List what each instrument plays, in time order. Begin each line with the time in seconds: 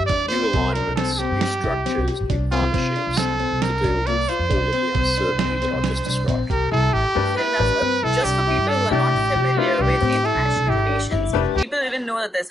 0.07 upright bass E2, grand piano D4, trumpet D5, kick, closed hi-hat
0.28 grand piano C4, trumpet C5, closed hi-hat
0.53 upright bass C2, grand piano C4, kick, closed hi-hat
0.73 grand piano D4, trumpet A#4, closed hi-hat
0.87 upright bass C2
0.96 grand piano C4, trumpet A4, snare, closed hi-hat
1.13 trumpet A4
1.18 grand piano C4, trumpet G4, closed hi-hat
1.31 upright bass G2
1.41 snare, closed hi-hat
1.64 upright bass C2, grand piano E4, kick, closed hi-hat
1.86 grand piano C4, snare, closed hi-hat
1.97 upright bass C2
2.08 grand piano G4, closed hi-hat
2.20 upright bass A1
2.30 upright bass C2, grand piano D4, kick, closed hi-hat
2.52 grand piano C4, trumpet F4, closed hi-hat
2.74 upright bass C3, grand piano C4, kick, closed hi-hat
2.96 grand piano D4, closed hi-hat
3.07 upright bass C2
3.17 grand piano C4, trumpet A4, snare, closed hi-hat
3.40 grand piano C4, closed hi-hat
3.51 upright bass C2
3.62 trumpet A#4, snare, closed hi-hat
3.84 grand piano D4, kick, closed hi-hat
4.06 grand piano A#3, trumpet D5, closed hi-hat
4.29 grand piano F4, trumpet C5, closed hi-hat
4.39 upright bass F2
4.50 upright bass C2, grand piano D4, kick, closed hi-hat
4.73 grand piano C4, closed hi-hat
4.95 upright bass C2, grand piano C4, kick, closed hi-hat
5.17 grand piano D4, closed hi-hat
5.29 upright bass C2
5.39 grand piano C4, snare, closed hi-hat
5.62 grand piano C4, closed hi-hat
5.73 upright bass C2
5.84 snare, closed hi-hat
6.06 upright bass C2, grand piano D4, snare, closed hi-hat
6.28 upright bass A#1, grand piano C4, kick, closed hi-hat
6.50 upright bass C2, grand piano G4, trumpet A#4, kick, closed hi-hat
6.71 upright bass C2, grand piano E4, trumpet A4
6.93 upright bass A1, trumpet G4
7.15 upright bass G2, grand piano A3 D4 G4 B4
7.37 grand piano E4, trumpet B4
7.58 upright bass A1, grand piano A3 D4 G4 B4
7.82 upright bass G2, grand piano C4
8.03 upright bass C2, grand piano E4, trumpet A4
8.24 upright bass C2, grand piano D4, trumpet G4
8.47 grand piano E4
8.58 upright bass G2
8.69 grand piano D4, trumpet A4
8.91 upright bass C3, grand piano A3 D4 E4 G4 D5, trumpet G4
9.13 upright bass A1
9.35 upright bass C3, grand piano G4
9.57 grand piano A3 D4 E4 G4 B4, trumpet F4
9.79 upright bass C2, grand piano D4, trumpet G4
10.01 upright bass A2, grand piano C4
10.23 grand piano E4, trumpet A4
10.35 upright bass C2
10.45 grand piano D4
10.56 upright bass C2
10.67 upright bass G#1, grand piano E4, trumpet G4
10.89 grand piano D4
11.11 upright bass G1, grand piano E4
11.33 upright bass F1, grand piano A3 D4 G4 B4
11.55 upright bass D2, grand piano G4, trumpet G4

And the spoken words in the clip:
new alignments, new structures, new partnerships to deal with all of the uncertainty that I've just described. Fair enough. Just for people who are not familiar with international relations, people even know that there's